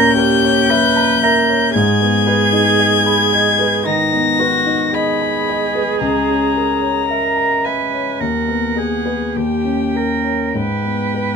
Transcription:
Already playing: A#2 C#4 A#4 C#5 E5 A#5 G6
0.18 G4 A#4
0.45 C#5
0.70 B4 E5
0.96 A#5
1.23 A#4 E5
1.49 C#5
1.75 G#2 G#4 G#6
2.01 B3
2.27 B4
2.53 D#4
2.79 D#5
3.06 B5
3.32 D#5
3.59 B4
3.86 D#3 D#4 A#6
4.13 B3
4.40 F#4 B4
4.66 D#4
4.94 G#4 D#5 B5
5.21 B5
5.49 D#5
5.75 B4
6.01 C#2 A#5
6.29 C#4
6.56 A#4
6.82 C#5
7.09 A#4 E5
7.37 A#5
7.65 B4 E5 G#5
7.93 C#5
8.20 D#2 A#4 F#5
8.48 B3
8.76 G#4
9.06 B4
9.36 D#2 G4 G5
9.65 C#4
9.95 A#4
10.23 C#5
10.54 G#2 B4 G5
10.84 B3
11.14 B4

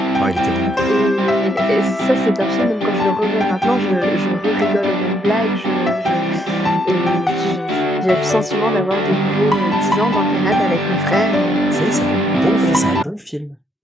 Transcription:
Already playing: G3 C4 E4 G4 A5
0.15 G5
0.36 G3 C4 E4 G4 G5
0.77 G3 C4 E4 G4 C5
1.19 G3 C4 E4 G4
1.28 E5
1.57 G3 C4 E4 G4 E5
2.00 G3 C4 E4 G4
2.41 G3 C4 E4 G4
2.59 D5
2.81 G3 B3 D4 G4
3.00 A5
3.22 G3 B3 D4 G4
3.41 G5
3.62 G3 B3 D4 G4 G5
4.02 G3 B3 D4 G4 D5
4.45 G3 B3 D4 G4
4.62 E5
4.83 G3 B3 D4 G4 D5
5.25 G3 B3 D4 G4
5.65 G3 B3 D4 G4
5.87 E5
6.06 E3 G3 C4 G4 G5
6.47 E3 G3 C4 G4
6.65 A5
6.88 E3 G3 C4 G4
7.06 G5
7.27 E3 G3 C4 G4 F#5
7.69 D3 A3 D4 F#4
8.09 D3 A3 D4 F#4 E5
8.30 D5
8.51 D3 A3 D4 F#4
8.91 D3 A3 D4 F#4
9.11 G2 D3 G3 B3 D4 G4
9.31 G3 B3 D4 G4
9.52 G3 B3 D4 G4 B5
9.72 G2 D3 G3 B3 D4 G4 A5
9.92 G3 B3 D4 G4 B5
10.12 G2 D3 G3 B3 D4 G4 A5
10.32 G3 B3 D4 G4
10.52 G3 B3 D4 G4 G5
10.73 G2 D3 G3 B3 D4 G4
10.93 G3 B3 D4 G4
11.13 G3 B3 D4 G4 E5
11.33 G2 D3 G3 B3 D4 G4 D5
11.53 G3 B3 D4 G4
11.73 G2 D3 G3 B3 D4 G4
11.94 G3 B3 D4 G4
12.14 G3 B3 D4 G4
12.34 C3 G3 C4 E4 G4
12.55 C4 E4 G4
12.75 G3 C4 E4 G4 B5
12.95 C3 G3 C4 E4 G4 A5

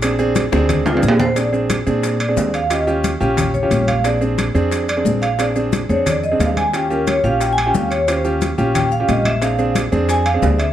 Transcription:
Already playing: A#1
0.02 C4 D4 G#4, high bongo, high conga, high timbale, maracas
0.19 C4 D4 G#4, high bongo, high conga, maracas
0.35 high bongo, high conga, high timbale, maracas
0.52 D2 C4 D4 G#4, high bongo, high conga, maracas
0.69 high bongo, high conga, low conga, high timbale, maracas
0.86 F4, low bongo, high conga, high timbale, maracas
0.94 C4 D4 G#4, high timbale
1.03 A#1 G#4, high conga, maracas
1.08 low timbale
1.20 C5, low bongo, low conga, low timbale, maracas
1.36 C4 D4 G#4 D5, high bongo, high conga, high timbale, maracas
1.53 C4 D4 G#4, high bongo, high conga, maracas
1.70 high bongo, high conga, high timbale, maracas
1.87 A#2 C4 D4 G#4, high bongo, high conga, maracas
2.03 high bongo, high conga, high timbale, maracas
2.20 D5, high conga, high timbale, maracas
2.28 C4 D4 G#4
2.37 D#2, high bongo, low bongo, high conga, low timbale, maracas
2.54 F5, high bongo, high conga, high timbale, maracas
2.70 C#4 F4 G4 D#5, high bongo, high conga, high timbale, maracas
2.87 C#4 F4 G4, high bongo, high conga, maracas
3.04 high bongo, high conga, high timbale, maracas
3.20 A#1 C#4 F4 G4, high bongo, high conga, maracas
3.37 high bongo, high conga, low conga, high timbale, maracas
3.54 C#5, high conga, low conga, maracas
3.63 C#4 F4 G4
3.71 A#1, high bongo, low bongo, high conga, high timbale, maracas
3.88 F5, high bongo, high conga, high timbale, maracas
4.04 C4 D4 G#4 D5, high bongo, high timbale, maracas
4.21 C4 D4 G#4, high bongo, high conga, maracas
4.38 high bongo, high conga, high timbale, maracas
4.55 F2 C4 D4 G#4, high bongo, high conga, maracas
4.71 high bongo, high conga, high timbale, maracas
4.89 D5, high conga, high timbale, maracas
4.97 C4 D4 G#4
5.05 A#1, high bongo, low bongo, high conga, maracas
5.22 F5, high bongo, high timbale, maracas
5.39 C4 D4 G#4 D5, high bongo, high conga, high timbale, maracas
5.56 C4 D4 G#4, high bongo, high conga, maracas
5.73 high bongo, high conga, high timbale, maracas
5.89 F2 C4 D4 G#4 C#5, high bongo, maracas
6.06 D5, high bongo, high conga, low conga, high timbale, maracas
6.23 D#5, high conga, maracas
6.32 C4 D4 G#4
6.39 D#2 F5, high bongo, low bongo, high conga, high timbale, low timbale, maracas
6.57 G#5, high bongo, high conga, high timbale, maracas
6.74 C#4 F4 G4 G5, high bongo, high conga, high timbale, maracas
6.90 C#4 F4 G4 A#4, high bongo, high conga, maracas
7.07 C#5, high bongo, high conga, high timbale, maracas
7.24 A#1 C#4 F4 G4 F5, high bongo, high conga, maracas
7.41 G5, high bongo, high conga, high timbale, maracas
7.53 G#5
7.58 high conga, high timbale, maracas
7.63 C#4 F4 G4 G5
7.74 D#2 F5, high bongo, low bongo, high conga, low timbale, maracas
7.91 C#5, high bongo, high conga, high timbale, maracas
8.08 C#4 F4 G4 C5, high bongo, high conga, high timbale, maracas
8.25 C#4 F4 G4, high bongo, high conga, maracas
8.41 high bongo, high conga, high timbale, maracas
8.58 A#1 C#4 F4 G4, high conga, maracas
8.75 G5, high bongo, high conga, low conga, high timbale, maracas
8.91 F5, high conga, maracas
9.00 C#4 F4 G4
9.09 A#1 D#5, high bongo, low bongo, high conga, high timbale, maracas
9.25 E5, high bongo, high conga, high timbale, maracas
9.42 C4 D4 G#4 F5, high bongo, high timbale, maracas
9.58 C4 D4 G#4, high bongo, high conga, maracas
9.75 high bongo, high conga, high timbale, maracas
9.92 F2 C4 D4 G#4, high bongo, high conga, maracas
10.09 G#5, high bongo, high conga, high timbale, maracas
10.26 F5, high conga, high timbale, maracas
10.34 C4 D4 G#4
10.42 D2 D5, high bongo, low bongo, high conga, low timbale, maracas
10.59 E5, high bongo, high timbale, maracas

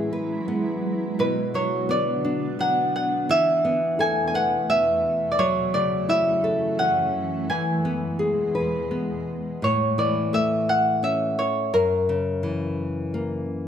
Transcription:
Already playing: E3 F#3 G#3 B3 E4 G#4 E5
0.13 B4
0.48 B3
1.19 B2 D3 B3 D4 B4
1.54 F#3 C#5
1.89 B3 D5
2.25 D4
2.59 F#3 F#5
2.96 F#5
3.29 E2 B2 E3 A3 E5
3.65 B3
3.99 A4 G#5
4.27 G#5
4.34 B4 F#5
4.69 B3 E5
5.32 D5
5.39 F#2 E3 F#3 C#5
5.74 C#3 D5
6.09 E4 E5
6.44 A4
6.79 C#4 F#5
7.50 E2 B2 E3 G#3 G#5
7.85 B3
8.19 G#4
8.55 B4
8.91 B3
9.62 A2 C#5
9.98 E3 D5
10.33 A3 E5
10.69 F#5
11.03 C#4 E5
11.39 C#5
11.74 F#2 A#4
12.09 C#3
12.43 E3
13.14 A#3

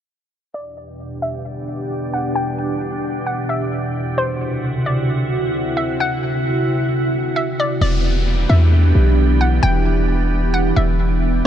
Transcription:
0.54 E2 B2 D4 G4 D5
1.22 E5
2.14 F#5
2.35 G5
3.27 F#5
3.49 E5
4.18 D2 C3 E4 F#4 C5
4.86 D5
5.77 E5
6.00 F#5
7.36 E5
7.60 D5
7.81 E1 E3 B3 D4 G4 D5, downlifter
8.49 E2 E5
8.95 B1
9.41 F#5
9.63 E1 G5
10.54 F#5
10.76 E1 E5

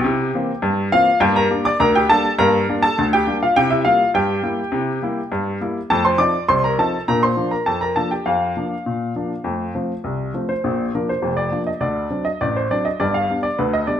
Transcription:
Already playing: G4 G5
0.04 C3 E4
0.34 E3 A#3 C4
0.62 G2
0.92 E3 A#3 C4 F4 F5
1.20 G2 A#3 G4 G5
1.36 A#4 A#5
1.50 G3 A#3 D4
1.65 D5 D6
1.80 D2 A#4 A#5
1.95 G4 G5
2.10 G3 A#3 D4 A4 A5
2.38 G2 A#3 A#4 A#5
2.69 G3 A#3 D4
2.83 A4 A5
2.98 D2
3.13 G4 G5
3.27 G3 A#3 D4
3.43 F4 F5
3.56 C3 E4 G4 G5
3.71 E4 E5
3.84 G3 A#3 E4 F4 F5
4.14 G2 G4 G5
4.42 G3 A#3 E4
4.72 C3 E4
5.02 G3 A#3 E4
5.32 G2
5.61 G3 A#3 E4
5.90 F2 A3 A4 A5
6.05 C5 C6
6.18 F3 C4 D#4 D5 D6
6.48 C2 C5 C6
6.64 A#4 A#5
6.78 F3 C4 D#4 A4 A5
7.08 A#2 D4 A#4 A#5
7.23 C5 C6
7.37 F3 A#3 D4
7.51 A#4 A#5
7.66 F2 A4 A5
7.81 A#4 A#5
7.96 F3 A#3 D4 A4 A5
8.11 G4 G5
8.26 F2 F4 F5
8.57 F3 A#3 D4
8.86 A#2
9.16 F3 A#3 D4
9.44 F2 A3
9.75 F3 A3 C4
10.04 C2
10.34 F3 A3 C4
10.49 C5
10.64 A#1 A#2
10.95 F3 A#3 D4 A#4
11.09 C5
11.22 F1 F2
11.37 D5
11.52 F3 A#3 D4
11.67 D#5
11.80 D2 D3 D5
12.10 F#3 C4 D4
12.25 D#5
12.41 A1 A2 D5
12.57 C5
12.71 F#3 C4 D4 D5
12.85 D#5
13.00 G1 G2 D5
13.14 F5
13.30 G3 B3 D4
13.43 D5
13.59 D2 D3 B4
13.73 D#5
13.87 G3 B3 D4 D5

